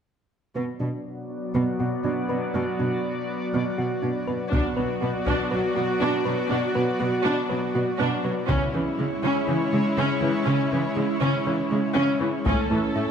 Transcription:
0.55 B2 F#3 B3 F#4 D5
0.80 B2 D4
1.54 B2 B3
1.79 B2 F#4
2.04 B2 D4
2.29 B2 B4
2.54 B2 B3
2.79 B2 D4
3.54 B2 B3
3.78 B2 F#4
4.02 B2 D4
4.27 B2 B4
4.52 B2 F#3 B3 D4 F#4 D5, taiko
4.76 B2 F#3 B4
5.01 B2 B3 F#4
5.26 B2 B3 D4, taiko
5.51 B2 F#3 B4
5.76 B2 B3 F#4
6.01 B2 B3 D4
6.25 B2 F#3 B4
6.50 B2 B3 D4
6.75 B2 F#3 B4
6.99 B2 B3 F#4
7.24 B2 B3 D4
7.50 B2 F#3 B4
7.74 B2 B3 F#4
7.99 B2 B3 D4
8.24 B2 F#3 B4
8.49 C#3 G#3 C#4 E4 C#5, taiko
8.74 C#3 E3 C#4
8.98 C#3 G#3
9.23 C#3 C#4
9.48 C#3 E3 C#4
9.72 C#3 G#3
9.97 C#3 C#4
10.22 C#3 E3 C#4
10.46 C#3 C#4
10.72 C#3 E3 C#4
10.96 C#3 G#3
11.21 C#3 C#4
11.46 C#3 E3 C#4
11.71 C#3 G#3
11.96 C#3 C#4
12.20 C#3 E3 C#4
12.45 A2 A3 C#4 E4 A4 C#5, taiko
12.70 A2 E3 A4
12.95 A2 A3 E4

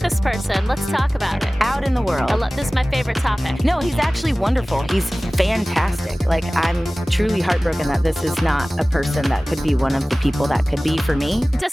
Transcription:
0.01 A1 A2, closed hi-hat
0.12 G3, kick, closed hi-hat
0.23 G1 G3, closed hi-hat
0.33 G1 G3, open hi-hat
0.44 G1, closed hi-hat
0.55 G4, kick, clap, closed hi-hat
0.66 G1 G3, closed hi-hat
0.77 G1 G3, open hi-hat
0.88 G2 G3, closed hi-hat
0.99 G3, kick, closed hi-hat
1.09 G1, closed hi-hat
1.20 G1 G4, open hi-hat
1.31 G1 G3, closed hi-hat
1.42 G3, kick, clap, closed hi-hat
1.53 G1 G3, closed hi-hat
1.64 G1 G3, open hi-hat
1.75 G1, closed hi-hat
1.86 C4, kick, closed hi-hat
1.96 C2 C3, closed hi-hat
2.07 C2 C3, open hi-hat
2.18 C2 C3, closed hi-hat
2.29 C3, kick, clap, closed hi-hat
2.40 C2, closed hi-hat
2.51 C2 C4, open hi-hat
2.62 G1 C3, closed hi-hat
2.73 C3, kick, closed hi-hat
2.83 C2 C3, closed hi-hat
2.94 C2 C3, open hi-hat
3.05 C2, closed hi-hat
3.16 C4, kick, clap, closed hi-hat
3.27 C2 C3, closed hi-hat
3.38 C2 C3, open hi-hat
3.49 C2 C3, closed hi-hat
3.59 A#2, kick, closed hi-hat
3.70 A#1, closed hi-hat
3.81 A#1 A#3, open hi-hat
3.92 A#1 A#2, closed hi-hat
4.03 A#2, kick, clap, closed hi-hat
4.14 A#1 A#2, closed hi-hat
4.25 A#1 A#2, kick, open hi-hat
4.36 A#2, closed hi-hat
4.46 A#3, kick, closed hi-hat
4.57 A#1 A#2, closed hi-hat
4.68 A#1 A#2, open hi-hat
4.79 A#1 A#2, closed hi-hat
4.90 A#2, kick, clap, closed hi-hat
5.01 A#1, snare, closed hi-hat
5.12 A#1 A#3, snare, open hi-hat
5.22 F1 A#2, snare, closed hi-hat
5.33 F3, kick, closed hi-hat, crash, tambourine
5.44 F2, closed hi-hat, tambourine
5.55 F2 F4, open hi-hat
5.66 F2 F3, closed hi-hat, tambourine
5.77 F3, kick, clap, closed hi-hat, tambourine
5.88 F2 F3, closed hi-hat, tambourine
5.99 F2 F3, open hi-hat
6.09 F1, closed hi-hat, tambourine
6.20 F4, kick, closed hi-hat, tambourine
6.31 F2 F3, closed hi-hat, tambourine
6.42 F2 F3, open hi-hat
6.53 F2 F3, closed hi-hat, tambourine
6.64 F3, kick, clap, closed hi-hat, tambourine
6.75 F2, closed hi-hat, tambourine
6.86 F2 F4, open hi-hat
6.96 F2 F3, closed hi-hat, tambourine
7.07 F3, kick, closed hi-hat, tambourine
7.18 F2 F3, closed hi-hat, tambourine
7.29 F2 F3, open hi-hat
7.40 F2, closed hi-hat, tambourine
7.51 F4, kick, clap, closed hi-hat, tambourine
7.62 F2 F3, closed hi-hat, tambourine
7.73 F2 F3, open hi-hat
7.83 F1 F3, closed hi-hat, tambourine
7.94 F3, kick, closed hi-hat, tambourine
8.05 F2, closed hi-hat, tambourine
8.16 F2 F4, open hi-hat
8.27 F2 F3, closed hi-hat, tambourine
8.38 F3, kick, clap, closed hi-hat, tambourine
8.49 F2 F3, closed hi-hat, tambourine
8.60 F2 F3, open hi-hat
8.70 F2, closed hi-hat, tambourine
8.81 D4, kick, closed hi-hat, tambourine
8.92 D2 D3, closed hi-hat, tambourine
9.03 D2 D3, open hi-hat
9.14 D2 D3, closed hi-hat, tambourine
9.25 D3, kick, clap, closed hi-hat, tambourine
9.36 D2, closed hi-hat, tambourine
9.46 D2 D4, open hi-hat
9.57 D1 D3, closed hi-hat, tambourine
9.68 D3, kick, closed hi-hat, tambourine
9.79 D2 D3, closed hi-hat, tambourine
9.90 D2 D3, open hi-hat
10.01 D2, closed hi-hat, tambourine
10.12 D4, kick, clap, closed hi-hat, tambourine
10.23 D2 D3, closed hi-hat, tambourine
10.33 D2 D3, open hi-hat
10.44 D2 D3, closed hi-hat, tambourine
10.55 D3, kick, closed hi-hat, tambourine
10.66 D2, closed hi-hat, tambourine
10.77 D2 D4, open hi-hat
10.88 D2 D3, closed hi-hat, tambourine
10.99 D3, kick, clap, closed hi-hat, tambourine
11.09 D2 D3, closed hi-hat, tambourine
11.20 D2 D3, open hi-hat
11.31 D1, closed hi-hat, tambourine
11.42 D4, kick, closed hi-hat, tambourine
11.53 D2 D3, closed hi-hat, tambourine

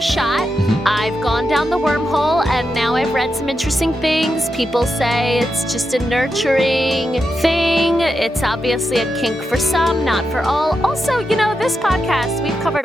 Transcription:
Already playing: E4
0.09 G1 G2 D3 G3 B3 D4 G4 D5, kick, snare
0.38 B4, snare
0.54 snare
0.68 A1 G3 B3 D4 G4, snare, hi-hat pedal
0.97 G3 B3 D4 G4 A4, snare
1.27 G1 G3 B3 D4 G4, kick, snare
1.56 G3 B3 D4 G4 A4, snare
1.85 F#1 G3 B3 D4 G4, snare, hi-hat pedal
2.16 G4, snare
2.44 E1 E2 B2 E3 G3 B3 E4 B4, kick, snare
2.74 A4, snare
3.04 E3 G3 B3 E4, snare, hi-hat pedal
3.34 E3 G3 B3 E4, snare
3.63 B1 E3 G3 B3 E4, kick, snare
3.78 snare
3.92 E3 G3 B3 E4, snare
4.22 E3 G3 B3 E4 E5, snare, hi-hat pedal
4.53 E5, snare
4.81 A1 A2 E3 A3 C#4 E4 C#5, kick, snare
5.11 A4, snare
5.40 E3 A3 C#4 E4 C#5, snare, hi-hat pedal
5.69 A3 C#4 E4, snare
5.99 E1 E3 A3 C#4 E4 B4, kick, snare
6.15 snare
6.28 A3 C#4 E4 A4, snare
6.45 snare
6.58 E3 A3 C#4 E4, snare, hi-hat pedal
6.89 C#5, snare
7.17 D2 D3 A3 D4 F#4 D5, kick, snare
7.48 snare
7.62 snare
7.76 D3 A3 D4 F#4, snare, hi-hat pedal
8.05 A3 D4 F#4, snare
8.34 A1 D3 A3 D4 F#4, kick, snare
8.49 C#5
8.64 A3 D4 F#4, snare
8.93 D3 A3 D4 F#4 C#5, snare, hi-hat pedal
9.25 C#5, snare
9.53 D2 D3 A3 D4 F#4 B4, kick, snare, crash
9.83 A4, snare
9.98 snare
10.12 D3 A3 D4 F#4 A4, snare, hi-hat pedal
10.42 A3 D4 F#4, snare
10.71 A1 D3 A3 D4 F#4, kick, snare
10.87 snare
11.01 A3 D4 F#4, snare
11.17 snare
11.30 D3 A3 D4 F#4 A4, snare, hi-hat pedal
11.61 E4, snare
11.90 A1 A2 E3 A3 C#4 E4 A4, kick, snare
12.20 G4, snare
12.48 E3 A3 C#4 E4 A4, snare, hi-hat pedal

